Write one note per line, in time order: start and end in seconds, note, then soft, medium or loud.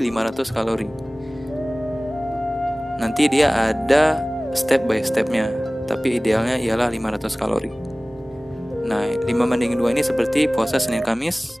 0.00 0.40 F2 medium
0.00 0.40 C3 medium
0.00 0.20 F4 medium
0.41 11.05 F2 medium
0.41 11.05 C3 medium
1.49 2.13 D#5 medium
2.11 3.22 F5 medium
3.20 3.73 G5 medium
3.72 4.50 F5 medium
4.48 6.75 C5 medium
8.70 9.58 A#4 medium
8.70 8.75 C5 medium
9.63 9.68 C#5 medium
9.68 9.74 C#5 medium
9.73 10.62 C5 medium
10.63 10.72 F5 medium
10.70 11.05 D#5 loud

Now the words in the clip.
500 kalori nanti dia ada step by stepnya tapi idealnya ialah 500 kalori nah 5 banding 2 ini seperti puasa Senin Kamis